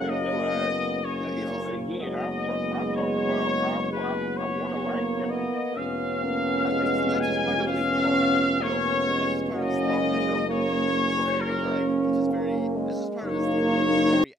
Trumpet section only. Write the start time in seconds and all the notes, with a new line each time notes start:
0.09 D#5
1.05 C#5
2.02 D#5
2.97 C#5
3.92 B4
4.38 C#5
5.30 D#5
5.78 F5
7.20 G#5
7.68 F5
8.62 C#5
9.54 D#5
10.50 C#5
11.41 A#4
13.22 C#5